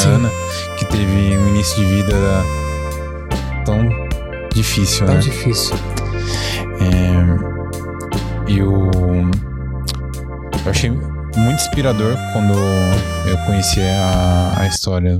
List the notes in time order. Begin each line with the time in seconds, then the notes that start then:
Already playing: F2 A3 C4 D4 F4
0.05 B4
0.12 C5
0.51 D5, closed hi-hat
0.90 E2 D3 C4 F4 A4 D5, snare, closed hi-hat
1.31 C5
1.71 D5, closed hi-hat
2.10 D2 F3 A3 C4 D4 C5, kick, closed hi-hat
2.91 closed hi-hat
3.31 C2 D3 C4 F4 A4 D5, snare, closed hi-hat
3.52 F5
3.72 D5
3.91 C5
4.11 D5, kick, closed hi-hat
4.33 C5
4.51 A1 A4, kick, closed hi-hat
4.73 C5
4.92 A4
5.12 G4
5.31 A4, closed hi-hat
5.51 G4
5.72 G1 D3 C4 F4 A4, snare, closed hi-hat
5.92 G4
6.14 F4
6.33 D4
6.52 F4, closed hi-hat
6.92 F1 D3 F3 A3 C4 F4, kick, closed hi-hat
7.73 closed hi-hat
8.12 A1 D3 C4 F4 A4, snare, closed hi-hat
8.93 kick, closed hi-hat
9.33 C2, kick, closed hi-hat
10.13 closed hi-hat
10.53 D2 D3 C4 F4 A4, snare, closed hi-hat
11.33 F5, closed hi-hat
11.72 G2 G3 D4 D#4 F4 F#4 G#4 A#4 B4 D5, kick, closed hi-hat
12.13 G3 D4 F4 A#4 F5
12.53 D5, closed hi-hat
12.92 E2 G3 D4 F4 A#4, snare, closed hi-hat
13.35 F5
13.73 G5, kick, closed hi-hat
14.13 F2, kick, closed hi-hat
14.54 G#5